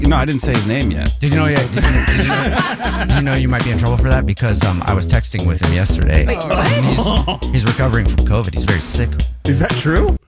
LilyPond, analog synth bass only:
\new Staff \with { instrumentName = "Analog synth bass" } { \clef bass \time 4/4 \key b \minor \tempo 4 = 118 b,,8 r16 b,,16 r8 d,8. r16 fis,8 b,16 r16 b,,16 c,16 | cis,8 r16 cis,16 r8 b,,8. r16 cis,8 r16 e,16 b,,16 c,16 | cis,8 r16 cis,16 r8 e,8. r16 fis,8 cis16 r16 e,16 ais,,16 | b,,8 r16 b,,16 r8 a,,8. r16 b,,8 r16 d,16 a,,16 ais,,16 |
b,,8 r16 b,,16 r8 d,8. r16 fis,8 b,16 r16 b,,16 c,16 | }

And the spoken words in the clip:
No, I didn't say his name yet. did you know yet? Did you, did you know, you know you might be in trouble for that because um, I was texting with him yesterday. Wait, what? And he's, he's recovering from COVID. He's very sick right now. Is that true?